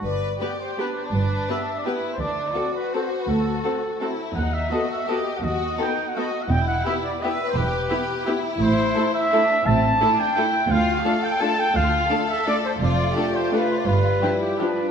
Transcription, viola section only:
\new Staff \with { instrumentName = "Viola section" } { \time 3/4 \key g \major \tempo 4 = 168 r4 <b g'>4 <b g'>4 | r4 <b g'>4 <b g'>4 | r4 <c' fis'>4 <c' fis'>4 | r4 <c' fis'>4 <c' fis'>4 |
r4 <b fis'>4 <b fis'>4 | r4 <b fis'>4 <b fis'>4 | r4 <b e'>4 <b e'>4 | r4 <b e'>4 <b e'>4 |
\key d \dorian r4 <a e'>4 <a e'>4 | r4 <a e'>4 <a e'>4 | r4 <a d'>4 <a d'>4 | r4 <a d'>4 <a d'>4 |
r4 <a d'>4 <a d'>4 | r4 <f d'>4 <f d'>4 | }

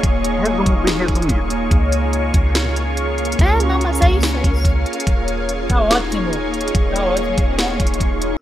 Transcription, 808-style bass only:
\new Staff \with { instrumentName = "808-style bass" } { \clef bass \time 4/4 \key ees \dorian \tempo 4 = 143 ees,,4. ees,,4 ees,,8 ees,,4 | des,4. des,2~ des,8 | des,4. des,4 des,8 des,8 r8 | ees,,4. ees,,2~ ees,,8 |
ees,,4. ees,,4 ees,,8 ees,,4 | }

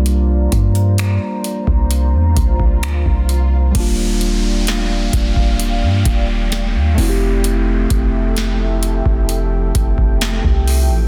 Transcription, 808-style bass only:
\new Staff \with { instrumentName = "808-style bass" } { \clef bass \time 4/4 \key f \major \tempo 4 = 65 c,8 g,8. r8 c,8 e,16 c,8 d,16 c,8. | ees,,4. ees,,8. g,16 ees,,8. ees,16 f,,8~ | f,,8 f,,4~ f,,16 f,,8. f,,8. c,8 a,,16 | }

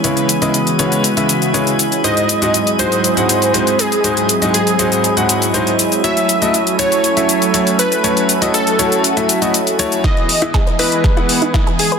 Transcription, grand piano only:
\new Staff \with { instrumentName = "Grand piano" } { \time 4/4 \key e \major \tempo 4 = 120 <cis gis e' b' cis''>8 r16 <cis gis e' b' dis''>16 r8 <cis gis e' b' cis''>8 r16 <cis gis e' b' e''>8. <cis gis e' b' cis''>16 r8. | <gis, gis dis' fis' bis'>8 r16 <gis, gis dis' fis' dis''>16 r8 <gis, gis dis' fis' bis'>8 r16 <gis, gis dis' fis' fis''>8. <gis, gis dis' fis' bis'>16 r8. | <gis, gis dis' fis' bis'>8 r16 <gis, gis dis' fis' dis''>16 r8 <gis, gis dis' fis' bis'>8 r16 <gis, gis dis' fis' fis''>8. <gis, gis dis' fis' bis'>16 r8. | <a e' fis' cis''>8 r16 <a e' fis' dis''>16 r8 <a e' fis' cis''>8 r16 <a e' fis' e''>8. <a e' fis' cis''>16 r8. |
<a e' fis' cis''>8 r16 <a e' fis' dis''>16 r8 <a e' fis' cis''>8 r16 <a e' fis' e''>8 <a e' fis' dis''>16 r8 <a e' fis' cis''>8 | <e b e' gis' dis''>8 r16 <e b e' gis' e''>16 r8 <e b e' gis' dis''>8 r16 <e b e' gis' fis''>8. <e b e' gis' dis''>16 r8. | }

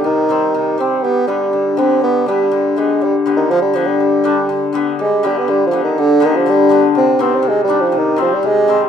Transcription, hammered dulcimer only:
\new Staff \with { instrumentName = "Hammered dulcimer" } { \clef bass \time 2/4 \tempo 4 = 122 << { r8 <ees g c'>16 r8. <ees g c'>16 r16 | r8 <d g b>16 r8. <d g b>16 r16 | r8 <d g b>16 r8. <d g b>16 r16 | r8 <d g b>16 r8. <d g b>16 r16 |
r8 <d g d'>16 r8. <d g b>16 r16 | r8 <d g b>16 r8. <d g b>16 r16 | r8 <d g b>16 r8. <d g b>16 r16 | r8 <ees g c'>16 r8. <ees g d'>16 r16 |
r8 <ees g c'>16 r8. <ees g c'>16 r16 | } \\ { c4 c4 | g4 d4 | g4 d4 | g4 d4 |
g4 d4 | g4 d4 | g4 d4 | c4 c4 |
c4 c4 | } >> }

